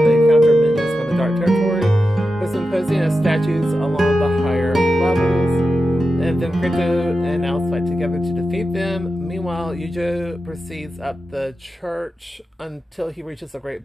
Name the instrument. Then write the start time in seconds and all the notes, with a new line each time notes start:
steel-string acoustic guitar
Already playing: D#3 A#4
0.05 A#3
0.42 C5
0.76 D#3 C#5
1.11 F3
1.46 G3 A#4
1.81 G#2 C5
2.17 G#3
2.53 C4
2.88 D#3
3.24 G#3
3.62 C4
3.99 F2 G#4
4.38 C4
4.75 F3 A#4
5.15 C3 G#4
5.59 C4
6.00 C4
6.43 F2
6.53 F3
6.63 C4
6.73 F4